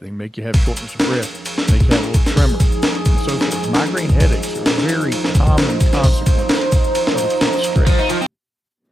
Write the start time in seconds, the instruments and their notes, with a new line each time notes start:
0.54 ambient pad F3 D#4 G#4, kick, ride, shaker
0.66 shaker
0.76 ride, shaker
0.89 shaker
0.99 snare, ride, shaker
1.12 snare
1.23 ride, shaker
1.35 shaker
1.45 ride, shaker
1.58 snare
1.68 kick, ride, shaker
1.80 kick, shaker
1.91 snare, ride, shaker
2.03 shaker
2.14 kick, ride, shaker
2.26 snare, shaker
2.37 kick, open hi-hat, shaker
2.49 shaker
2.60 kick, ride, shaker
2.72 shaker
2.82 snare, ride, shaker
2.95 ride
3.05 kick, ride, shaker
3.18 shaker
3.28 ride, shaker
3.41 snare
3.51 ride, shaker
3.63 ride, shaker
3.74 snare, ride, shaker
3.86 shaker
3.97 ride, shaker
4.09 kick, shaker
4.20 ambient pad C5, kick, ride, shaker
4.32 shaker
4.43 ride, shaker
4.55 shaker
4.66 snare, ride, shaker
4.78 snare
4.89 ride, shaker
5.01 shaker
5.12 ride, shaker
5.24 snare
5.35 kick, ride, shaker
5.47 kick, shaker
5.58 snare, ride, shaker
5.70 shaker
5.80 kick, ride, shaker
5.92 snare, shaker
6.03 kick, open hi-hat, shaker
6.15 shaker
6.26 kick, ride, shaker
6.38 shaker
6.49 snare, ride, shaker
6.61 ride
6.72 kick, ride, shaker
6.84 shaker
6.95 ride, shaker
7.07 snare
7.18 ride, shaker
7.30 ride, shaker
7.41 snare, ride, shaker
7.53 shaker
7.64 ride, shaker
7.76 kick, shaker
7.86 overdriven electric guitar F3, ambient pad G#4, kick, ride, shaker
7.98 overdriven electric guitar D#4, shaker
8.09 overdriven electric guitar F3, ride, shaker
8.21 overdriven electric guitar C4, shaker